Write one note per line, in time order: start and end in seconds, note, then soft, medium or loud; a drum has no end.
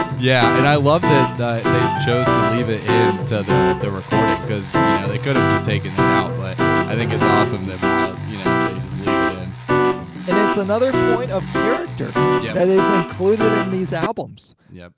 0.10 0.35 E1 medium
0.10 high conga soft
0.10 low conga medium
0.10 long guiro medium
0.41 0.54 G1 medium
0.41 0.63 B3 medium
0.41 0.64 E4 medium
0.41 0.64 G4 medium
0.41 high conga medium
0.41 short guiro medium
0.56 high conga medium
0.56 short guiro medium
0.72 0.97 G1 loud
0.72 high conga soft
0.72 low conga medium
0.72 long guiro medium
1.03 1.28 B1 loud
1.03 1.25 B3 medium
1.03 1.25 E4 medium
1.03 1.25 A4 medium
1.03 high conga medium
1.03 low conga medium
1.03 short guiro medium
1.19 short guiro medium
1.34 1.59 E1 loud
1.34 high conga soft
1.34 long guiro medium
1.65 1.78 G1 loud
1.65 1.87 B3 medium
1.65 1.87 E4 medium
1.65 1.87 G4 medium
1.65 high conga medium
1.65 short guiro medium
1.81 1.95 A5 medium
1.81 high conga medium
1.81 short guiro medium
1.95 2.21 G1 loud
1.95 2.10 G5 medium
1.95 high conga soft
1.95 low conga medium
1.95 long guiro medium
2.11 2.26 E5 medium
2.26 2.51 B1 loud
2.26 2.48 B3 medium
2.26 2.48 E4 medium
2.26 2.49 G4 medium
2.26 2.41 D5 medium
2.26 high conga loud
2.26 short guiro medium
2.42 2.56 E5 medium
2.42 short guiro medium
2.58 2.83 F#1 medium
2.58 cowbell loud
2.58 high conga soft
2.58 long guiro medium
2.88 3.01 A1 loud
2.88 3.10 C4 medium
2.88 3.10 F#4 medium
2.88 3.10 A4 medium
2.88 cowbell medium
2.88 high conga loud
2.88 short guiro medium
3.04 high conga medium
3.04 short guiro medium
3.19 3.44 A1 medium
3.19 cowbell medium
3.19 high conga soft
3.19 low conga medium
3.19 long guiro medium
3.35 high conga medium
3.49 3.75 C2 loud
3.49 3.71 C4 medium
3.49 3.72 F#4 medium
3.49 3.72 A4 medium
3.49 cowbell medium
3.49 high conga loud
3.49 low conga medium
3.49 short guiro medium
3.65 short guiro medium
3.80 4.06 A1 medium
3.80 cowbell loud
3.80 high conga soft
3.80 low conga medium
3.80 long guiro medium
4.11 4.25 C2 loud
4.11 4.34 C4 medium
4.11 4.34 E4 medium
4.11 4.34 A4 medium
4.11 cowbell medium
4.11 high conga loud
4.11 short guiro medium
4.26 short guiro medium
4.42 4.68 C2 medium
4.42 cowbell medium
4.42 high conga soft
4.42 low conga medium
4.42 long guiro medium
4.73 4.99 E2 loud
4.73 4.96 C4 medium
4.73 4.96 E4 medium
4.73 4.96 A4 loud
4.73 cowbell medium
4.73 high conga medium
4.73 low conga medium
4.73 short guiro medium
4.88 short guiro medium
5.03 5.30 E1 loud
5.03 cowbell loud
5.03 high conga soft
5.03 low conga medium
5.03 long guiro medium
5.35 5.48 G1 loud
5.35 5.57 B3 medium
5.35 5.57 E4 medium
5.35 5.57 G4 medium
5.35 cowbell medium
5.35 high conga medium
5.35 short guiro medium
5.49 high conga medium
5.49 short guiro medium
5.65 5.91 G1 medium
5.65 cowbell medium
5.65 high conga soft
5.65 low conga medium
5.65 long guiro medium
5.96 6.22 B1 loud
5.96 6.19 B3 medium
5.96 6.19 E4 medium
5.96 6.20 G4 loud
5.96 cowbell medium
5.96 high conga medium
5.96 low conga medium
5.96 short guiro medium
6.12 short guiro medium
6.27 6.53 E1 loud
6.27 cowbell medium
6.27 high conga soft
6.27 long guiro medium
6.58 6.72 G1 loud
6.58 6.81 B3 medium
6.58 6.81 E4 medium
6.58 6.81 G4 medium
6.58 cowbell medium
6.58 high conga medium
6.58 high timbale medium
6.58 short guiro medium
6.70 high timbale medium
6.74 high conga medium
6.74 short guiro medium
6.90 7.03 G1 loud
6.90 cowbell medium
6.90 high conga soft
6.90 low conga medium
6.90 long guiro medium
7.00 low timbale medium
7.06 7.20 G1 loud
7.10 low timbale medium
7.20 7.35 F#1 medium
7.20 7.42 B3 medium
7.20 7.43 E4 medium
7.20 7.43 G4 loud
7.20 cowbell medium
7.20 high conga medium
7.20 low conga medium
7.20 low timbale medium
7.20 short guiro medium
7.35 7.51 E1 medium
7.35 short guiro medium
7.42 low timbale medium
7.51 8.01 E1 medium
7.51 long guiro medium
7.67 high conga medium
7.82 8.04 B3 medium
7.82 8.04 E4 medium
7.82 8.05 G4 medium
7.82 high conga medium
7.82 short guiro medium
7.98 short guiro medium
8.14 8.39 G1 medium
8.14 high conga soft
8.14 long guiro medium
8.44 8.58 B1 loud
8.44 8.67 B3 medium
8.44 8.67 E4 medium
8.44 8.67 G4 medium
8.44 high conga medium
8.44 short guiro medium
8.59 short guiro medium
8.76 9.26 C2 medium
8.76 high conga soft
8.76 long guiro medium
8.91 high conga medium
8.91 low conga medium
9.06 9.28 C4 medium
9.06 9.29 E4 medium
9.06 9.29 G4 medium
9.06 high conga medium
9.06 short guiro medium
9.22 short guiro medium
9.37 9.62 B1 medium
9.37 high conga soft
9.37 long guiro medium
9.68 9.81 F#2 medium
9.68 9.90 B3 medium
9.68 9.91 D4 medium
9.68 9.91 F#4 loud
9.68 high conga medium
9.68 low conga medium
9.68 short guiro medium
9.84 short guiro medium
9.99 10.49 E2 medium
9.99 high conga soft
9.99 long guiro medium
10.15 high conga medium
10.30 10.52 B3 medium
10.30 10.53 E4 medium
10.30 10.53 G4 medium
10.30 high conga medium
10.30 short guiro medium
10.46 short guiro medium
10.61 10.86 G2 medium
10.61 high conga soft
10.61 long guiro medium
10.92 11.05 B1 medium
10.92 11.14 B3 medium
10.92 11.14 E4 medium
10.92 11.15 F#4 medium
10.92 high conga medium
10.92 short guiro medium
11.08 high conga medium
11.08 short guiro medium
11.23 11.73 C2 medium
11.23 high conga soft
11.23 long guiro medium
11.39 high conga medium
11.39 low conga medium
11.55 11.76 C4 medium
11.55 11.76 E4 medium
11.55 11.76 G4 medium
11.55 high conga medium
11.55 short guiro medium
11.70 short guiro medium
11.85 12.10 B1 medium
11.85 high conga soft
11.85 long guiro medium
12.15 12.29 D2 medium
12.15 12.38 B3 medium
12.15 12.38 D4 medium
12.15 12.38 F#4 medium
12.15 high conga medium
12.15 low conga medium
12.15 short guiro medium
12.31 high conga medium
12.31 short guiro medium
12.47 12.97 E2 medium
12.47 high timbale medium
12.47 long guiro medium
12.77 13.00 B3 medium
12.77 13.00 E4 medium
12.77 13.00 G4 medium
12.77 high conga medium
12.77 high timbale medium
12.77 short guiro medium
12.93 high timbale medium
12.93 short guiro medium
13.09 13.34 G2 medium
13.09 high conga soft
13.09 high timbale medium
13.09 long guiro medium
13.39 13.52 B1 loud
13.39 13.62 B3 medium
13.39 13.62 E4 medium
13.39 13.62 G4 medium
13.39 high conga medium
13.39 high timbale medium
13.39 low timbale medium
13.39 short guiro medium
13.55 high timbale medium
13.55 short guiro medium
13.70 14.06 C2 medium
13.70 high conga soft
13.70 high timbale medium
13.70 long guiro medium
13.88 low conga medium
14.01 14.06 C4 medium
14.01 14.06 E4 medium
14.01 14.06 G4 medium
14.01 high conga medium
14.01 high timbale medium
14.01 short guiro medium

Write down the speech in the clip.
Yeah, and I love that uh, they chose to leave it in to the the recording because you know they could have just taken that out, but I think it's awesome that Miles, you know, they just leave it in. And it's another point of character Yep. that is included in these albums Yep.